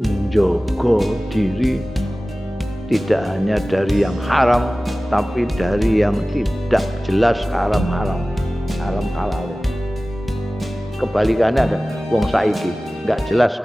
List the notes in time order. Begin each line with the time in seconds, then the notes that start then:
Already playing: C4 F4 G#4
0.04 C2 C3 G3 D#4 C5 G5, kick, closed hi-hat
0.36 G3 D#4, closed hi-hat
0.68 C4, kick, closed hi-hat
0.99 G1 D#4, snare, closed hi-hat
1.32 G3 G4, closed hi-hat
1.63 F1 C4 D#4, kick, closed hi-hat
1.96 G1 G3, kick, closed hi-hat
2.29 G3 D#4, closed hi-hat
2.60 C4, kick, closed hi-hat
2.91 G1 G2 G3 D4 B4, snare, closed hi-hat
3.24 G3 G4, closed hi-hat
3.57 B1 B3 D4, kick, closed hi-hat
3.87 C2 C3 A#3 D#4 G4 C5 A#5, kick, crash
4.21 D#4, closed hi-hat
4.53 C2 A#3, kick, closed hi-hat
4.85 D#4, snare, closed hi-hat
5.18 G4, closed hi-hat
5.49 F1 A#3 D#4, kick, closed hi-hat
5.81 G1 G2 B3 G4 D5 B5, kick, closed hi-hat
6.13 C4 D4, closed hi-hat
6.29 D4
6.45 G1 B3, kick, closed hi-hat
6.77 D4, snare, closed hi-hat
7.09 G4, closed hi-hat
7.41 G1 B3 D4, closed hi-hat
7.72 F1 F3 G4 F5 A5, kick, closed hi-hat
8.04 C4 F4, closed hi-hat
8.36 F1 A3 C4, kick, closed hi-hat
8.68 C4 F4, snare, closed hi-hat
9.01 G4, closed hi-hat
9.32 F1 C4, kick, closed hi-hat
9.64 G1 G2 B3 G4 D5 B5, kick, closed hi-hat
9.96 D4, closed hi-hat
10.28 G1 B3, kick, closed hi-hat
10.60 D4, snare, closed hi-hat
10.92 G4, closed hi-hat
11.24 D2 B3 D4, kick, closed hi-hat
11.55 D#2 D#3 A#3 G4 D#5 G5 A#5, kick, closed hi-hat
11.89 D#4, closed hi-hat
12.22 D#2 A#3, kick, closed hi-hat
12.54 D#4, snare, closed hi-hat
12.86 G4, closed hi-hat
13.18 D#2 A#3 D#4 A#5, kick, closed hi-hat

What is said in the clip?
njogo diri tidak hanya dari yang haram tapi dari yang tidak jelas haram haram haram halal. Kebalikannya ada wong saiki nggak jelas